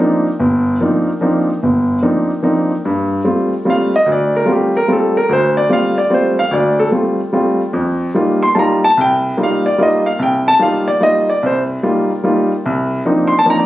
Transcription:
grand piano
0.00 F3 A#3 C4 D4 D#4
0.40 G1
0.80 F3 A#3 C4 D4 D#4
1.21 F3 A#3 C4 D4 D#4
1.63 G1
2.02 F3 A#3 C4 D4 D#4
2.43 F3 A#3 C4 D4 D#4
2.85 G2
3.24 G3 A3 C4 F4
3.65 G3 A3 C4 F4
3.70 F5
3.96 D#5
4.06 D2
4.12 D5
4.36 A#4
4.45 G3 A3 C4 F4
4.52 G4
4.77 A#4
4.88 G3 A3 C4 F4
4.93 A4
5.17 A#4
5.29 D2 C5
5.57 D5
5.69 G3 A3 C4 F4 F5
5.98 D5
6.10 G3 A3 C4 F4 C5
6.39 F5
6.51 D2 D5
6.79 A4
6.91 G3 A3 C4 F4
7.33 G3 A3 C4 F4
7.73 F2
8.14 G3 A#3 D#4 F4
8.43 C6
8.55 G3 A#3 D#4 F4 A5
8.59 A#5
8.84 A5
8.97 C2 G5
9.37 G3 A#3 D#4 F4
9.43 F5
9.66 D5
9.78 G3 A#3 D#4 F4
9.83 D#5
10.06 F5
10.19 C2 G5
10.48 A5
10.59 G3 A#3 D#4 F4 F5
10.88 D5
11.00 G3 A#3 D#4 F4 D#5
11.30 D5
11.43 C2 C5
11.83 G3 A#3 D#4 F4
12.24 G3 A#3 D#4 F4
12.66 C2
13.05 F3 A#3 C4 D4 D#4
13.28 C6
13.39 A5
13.45 F3 A#3 C4 D4 D#4
13.50 A#5
13.59 D5

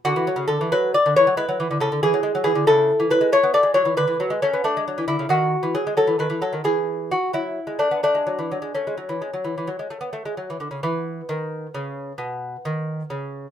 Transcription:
lute
0.05 D3 F#4
0.16 E3
0.27 F#3
0.36 C#3
0.48 D3 A4
0.61 E3
0.72 F#3 B4
0.94 D5
1.06 D3
1.16 E3 C#5
1.27 F#3
1.37 G#3 E4 B4
1.49 F#3
1.60 E3
1.71 D3
1.80 C#3 A4
1.92 D3
2.03 E3 G#4
2.14 F#3
2.23 G#3
2.35 F#3
2.44 E3 G#4
2.55 D3
2.67 C#3 E4 A4
3.00 E3
3.10 F#3 B4
3.21 G#3
3.32 A3 C#5
3.43 B3
3.54 A3 D5
3.63 G#3
3.74 F#3 C#5
3.85 E3
3.97 D3 B4
4.07 E3
4.20 F#3
4.30 G#3
4.42 A3 C#4
4.53 B3
4.64 A3 D4
4.77 G#3
4.88 F#3
4.98 E3
5.08 D3 E4
5.19 C#3
5.29 D#3 F#4
5.63 E3
5.75 F#3 G#4
5.87 G#3
5.97 F#3 A4
6.07 E3
6.19 D#3 B4
6.30 E3
6.42 F#3 A4
6.53 D#3
6.64 E3 G#4
7.11 F#4
7.33 F#3 E4
7.67 G#3
7.79 A3 D4
7.91 B3
8.03 A3 D4
8.15 G#3
8.27 F#3
8.39 E3
8.51 F#3
8.62 G#3
8.75 A3 C#4
8.87 G#3
8.97 F#3
9.09 E3
9.22 G#3
9.33 F#3
9.44 E3
9.58 E3
9.67 F#3
9.79 G#3
9.90 A3
10.01 B3
10.13 A3
10.25 G#3
10.37 F#3
10.50 E3
10.60 D3
10.71 C#3
10.83 E3 B3
11.29 D#3
11.74 C#3
12.18 B2
12.65 D#3
13.10 C#3

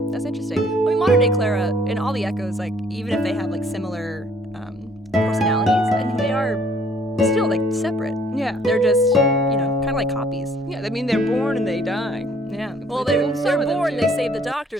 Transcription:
nylon-string guitar
Already playing: A2 C#4 E4 B4
0.56 A4
1.07 G#2 B4
3.11 D4 E4
5.14 A2 E5
5.41 G#5
5.66 F#5
5.91 E5
6.18 D5
7.18 A3 E4 C#5
8.65 B4
9.15 C#3 C#5
11.12 A3 E4
13.07 D3 D5
14.02 E5

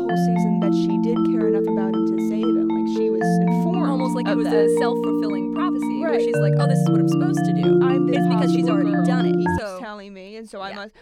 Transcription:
marimba
0.09 F3
0.36 A3
0.62 E4
0.89 A3
1.16 E4
1.41 A4
1.67 A3
1.94 E4
2.18 A3
2.43 E4
2.70 A3
2.96 A4
3.21 F3
3.48 A#3
3.74 D4
4.00 A#3
4.26 D4
4.51 A#4
4.77 A#3
5.04 D4
5.30 A#3
5.56 D4
5.83 A#3
6.09 A#4
6.34 D3
6.60 F3
6.86 E4
7.12 D4
7.37 F3
7.63 F4
7.90 D4
8.16 F3
8.42 E4
8.68 D4
8.94 F3
9.20 F4
9.46 F2

